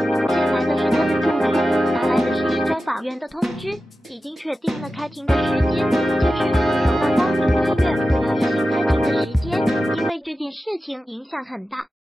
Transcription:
Already playing: G#2 A#3 C4 D#4 G4
0.15 shaker
0.28 F2 G#3 C4 D#4 F4 G4 G#4, closed hi-hat, shaker
0.46 shaker
0.60 closed hi-hat
0.78 F4 G#4 C5, shaker
0.91 D#4 G4 A#4, snare, closed hi-hat, shaker
1.09 shaker
1.22 D#4 F4 G#4, closed hi-hat
1.40 F2 G#3 C4 D#4 G4, shaker
1.53 D#4 F4 G#4, closed hi-hat, shaker
1.72 shaker
1.85 closed hi-hat, shaker
2.02 F2 G#3 C4 D#4 G4, shaker
2.17 snare, closed hi-hat, shaker
2.35 shaker
2.48 snare, closed hi-hat
2.65 shaker
2.79 closed hi-hat, shaker
2.97 shaker
3.10 closed hi-hat
3.28 shaker
3.42 snare, closed hi-hat, shaker
3.59 shaker
3.72 closed hi-hat
3.91 shaker
4.05 closed hi-hat, shaker
4.22 shaker
4.36 closed hi-hat, shaker
4.53 shaker
4.67 snare, closed hi-hat, shaker
4.84 closed hi-hat, shaker
4.99 closed hi-hat
5.15 shaker
5.29 F2 G#3 C4 D#4 F4 G4 G#4, kick, closed hi-hat, shaker
5.47 shaker
5.60 kick, closed hi-hat
5.78 F4 G#4 C5, shaker
5.91 D#4 G4 A#4, snare, closed hi-hat, shaker
6.09 shaker
6.22 D#4 F4 G#4, kick, closed hi-hat
6.39 F2 G#3 C4 D#4 G4, shaker
6.53 D#4 F4 G#4, kick, closed hi-hat, shaker
6.72 shaker
6.85 kick, closed hi-hat, shaker
7.02 F2 G#3 C4 D#4 G4, shaker
7.16 snare, closed hi-hat, shaker
7.34 closed hi-hat, shaker
7.48 kick, closed hi-hat
7.65 shaker
7.78 G#2 A#3 C4 D#4 G4, kick, closed hi-hat, shaker
7.96 shaker
8.10 kick, closed hi-hat
8.27 shaker
8.41 snare, closed hi-hat, shaker
8.58 shaker
8.72 closed hi-hat
8.90 kick, shaker
9.03 closed hi-hat, shaker
9.22 shaker
9.35 kick, closed hi-hat, shaker
9.52 G#2 A#3 C4 D#4 G4, shaker
9.66 snare, closed hi-hat, shaker
9.84 shaker
9.97 G#2 A#3 C4 D#4 G4, closed hi-hat

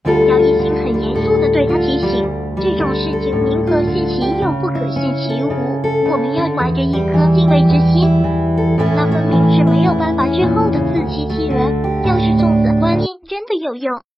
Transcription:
0.05 D2 D3 G3 F4 A4
0.39 F4
0.59 D3
0.94 G3
1.15 A2 A4
1.68 D3 F4
2.03 G3
2.23 D2
2.57 G3
2.79 D3
3.13 A4
3.32 A2
3.67 F4
3.87 D3
4.22 G4
4.42 C#3
4.75 E4
4.96 C#4
5.30 A4
5.50 C#3
5.84 A4
6.05 C#3
6.37 D3
6.59 E2
6.93 G3
7.13 E3
7.48 G4
7.69 E2
8.02 E4
8.24 E3
8.57 A4
8.78 A2 E3 A3 C#4 E4
9.12 A3
9.32 E3
9.67 E4
9.87 E2
10.21 C#4
10.41 A#2
10.74 C#3
10.96 D2
11.30 A3
11.50 D3
11.84 G4
12.04 A2
12.39 D4
12.92 D2

